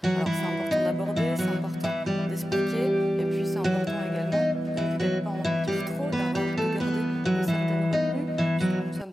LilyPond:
<<
  \new Staff \with { instrumentName = "Steel-string acoustic guitar" } { \time 4/4 \key e \minor \tempo 4 = 133 <fis fis'>8 <e e'>4 <dis' dis''>8 r8 <e e'>8 <fis fis'>8 r8 | <e e'>8 <g g'>8 r8 <g g'>2~ <g g'>8 | <fis fis'>8 <e e'>4 <dis' dis''>8 r8 <e e'>8 <fis fis'>8 r8 | <e e'>8 <g g'>8 r8 <b b'>8 <g g'>8 <a a'>8 <b b'>4 |
<fis fis'>8 <e e'>4 <dis' dis''>8 r8 <e e'>8 <fis fis'>8 r8 | }
  \new Staff \with { instrumentName = "Tine electric piano" } { \clef bass \time 4/4 \key e \minor e8 g8 e8 b8 e4 e4 | e8 g8 e8 b8 e4 e4 | e8 g8 e8 b8 e4 e4 | e8 g8 e8 b8 e4 e4 |
e8 g8 e8 b8 e4 e4 | }
>>